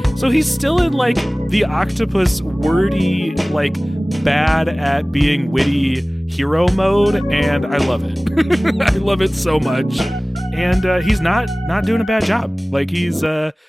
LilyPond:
<<
  \new Staff \with { instrumentName = "Tonewheel organ" } { \time 12/8 \key b \dorian \tempo 4. = 54 b'2 r4. fis''16 cis''16 b'16 gis'16 fis'16 cis'16 b16 gis16 b8~ | b8 r2. fis''16 cis''16 b'16 g'16 fis'16 cis'16 r16 g16 <fis a>8~ | <fis a>8 r8 fis''16 r16 <f'' fis''>16 r16 <f'' fis''>8 <f'' fis''>2 r4. | }
  \new Staff \with { instrumentName = "Tonewheel organ" } { \time 12/8 \key b \dorian <dis a cis'>1. | <fis gis d'>4. <fis gis d'>8 r4 <g b cis'>2 <g b cis'>8 r8 | <dis a cis'>4. r1 r8 | }
  \new Staff \with { instrumentName = "Fingered electric bass" } { \clef bass \time 12/8 \key b \dorian b,,4 b,8 b,,4. b,,4 fis,16 r16 fis,4. | e,4 e8 e,4. a,,4 e,16 r16 e,4. | b,,4 b,8 b,,4. b,,4 fis,16 r16 fis,4. | }
  \new DrumStaff \with { instrumentName = "Drums" } \drummode { \time 12/8 <hh bd>8 hh8 <hh bd>8 <hh sn>8 hh8 hh8 <hh bd>8 hh8 hh8 <hh sn>8 hh8 <hh sn>8 | <hh bd>8 hh8 <hh bd>8 <hh sn>8 hh8 hh8 <hh bd>8 hh8 hh8 <hh sn>8 hh8 <hh sn>8 | <hh bd>8 hh8 hh8 <hh sn>8 hh8 <hh bd>8 <hh bd>8 hh8 hh8 <hh sn>8 hh8 hh8 | }
>>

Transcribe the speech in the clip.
So he's still in like the octopus wordy, like bad at being witty hero mode, and I love it. I love it so much. And uh, he's not not doing a bad job. Like he's uh,